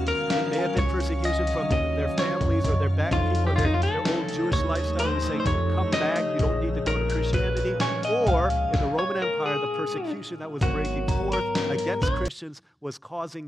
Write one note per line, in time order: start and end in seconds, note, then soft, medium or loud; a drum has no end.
0.00 0.12 D#2 loud
0.00 6.36 C#3 medium
0.00 0.90 D#3 medium
0.00 3.07 F#3 medium
0.00 0.91 C#4 medium
0.00 0.91 F#4 medium
0.00 0.91 F5 medium
0.00 3.07 F5 medium
0.07 0.80 A#4 medium
0.07 closed hi-hat medium
0.30 1.73 F5 medium
0.30 snare loud
0.30 closed hi-hat medium
0.53 closed hi-hat medium
0.59 1.99 G#5 medium
0.77 1.53 C#2 loud
0.77 1.25 C#5 medium
0.77 kick loud
0.77 closed hi-hat medium
1.00 closed hi-hat medium
1.24 1.71 D#5 loud
1.24 closed hi-hat medium
1.47 closed hi-hat medium
1.70 2.09 D#2 loud
1.70 2.86 D#3 medium
1.70 2.87 C#4 medium
1.70 2.87 F#4 medium
1.70 2.87 C#5 medium
1.70 2.19 D#5 loud
1.70 kick loud
1.70 closed hi-hat medium
2.18 2.85 C#5 loud
2.18 snare loud
2.18 closed hi-hat medium
2.41 2.60 F#2 medium
2.41 kick loud
2.41 closed hi-hat medium
2.64 3.03 F#2 medium
2.64 3.54 D#5 medium
2.64 kick medium
2.64 closed hi-hat medium
3.11 3.87 F2 loud
3.11 4.65 F3 medium
3.11 6.36 A3 medium
3.11 4.66 D#4 medium
3.11 6.36 D#4 medium
3.11 3.44 F4 medium
3.11 4.66 A4 medium
3.11 4.66 C#5 medium
3.11 kick loud
3.11 closed hi-hat medium
3.35 closed hi-hat medium
3.47 3.55 G4 medium
3.56 3.64 F4 medium
3.56 kick loud
3.56 closed hi-hat medium
3.65 3.73 D#4 medium
3.74 3.82 F4 medium
3.82 4.49 A4 medium
3.82 closed hi-hat medium
4.05 snare loud
4.05 closed hi-hat medium
4.29 closed hi-hat medium
4.52 5.28 D#2 medium
4.52 4.99 C#5 loud
4.52 kick loud
4.52 closed hi-hat medium
4.75 closed hi-hat medium
4.99 5.39 C5 loud
4.99 closed hi-hat medium
5.22 closed hi-hat medium
5.40 5.46 C5 medium
5.46 5.84 F2 medium
5.46 6.39 F3 medium
5.46 6.40 D#4 medium
5.46 5.53 G4 medium
5.46 5.90 C#5 loud
5.46 6.40 C#5 medium
5.46 kick loud
5.46 closed hi-hat medium
5.92 6.82 C#5 medium
5.92 6.59 D#5 loud
5.92 snare loud
5.92 closed hi-hat medium
6.16 closed hi-hat medium
6.39 6.77 A#1 loud
6.39 7.94 A#2 medium
6.39 8.72 A#2 medium
6.39 7.94 F3 medium
6.39 8.72 G#3 medium
6.39 8.72 C#4 medium
6.39 7.94 G#4 medium
6.39 7.95 C#5 medium
6.39 kick loud
6.39 closed hi-hat medium
6.86 7.62 A#1 loud
6.86 7.31 A#4 loud
6.86 closed hi-hat medium
7.10 closed hi-hat medium
7.33 7.77 B4 loud
7.33 kick loud
7.33 closed hi-hat medium
7.57 closed hi-hat medium
7.80 8.04 C#5 loud
7.80 9.23 G#5 medium
7.80 snare loud
7.80 closed hi-hat medium
8.03 8.28 D#5 loud
8.03 closed hi-hat medium
8.27 8.65 C#2 medium
8.27 8.98 F5 loud
8.27 kick loud
8.27 closed hi-hat medium
8.50 closed hi-hat medium
8.74 kick loud
8.74 snare medium
8.99 9.22 C#5 loud
9.22 9.45 A#4 loud
9.46 10.11 G#4 medium
10.61 11.37 G#1 loud
10.61 12.15 G#2 medium
10.61 12.16 F#3 medium
10.61 12.16 B3 medium
10.61 11.28 F#4 medium
10.61 12.16 A#4 medium
10.61 10.69 C5 medium
10.61 kick loud
10.61 closed hi-hat medium
10.70 12.20 C#5 medium
10.85 closed hi-hat medium
11.08 12.28 A#5 medium
11.08 kick loud
11.08 closed hi-hat medium
11.32 12.03 A#4 medium
11.32 closed hi-hat medium
11.55 snare loud
11.55 closed hi-hat medium
11.78 closed hi-hat medium
12.02 12.28 A#1 medium
12.02 12.28 C#5 medium
12.02 kick loud
12.02 closed hi-hat medium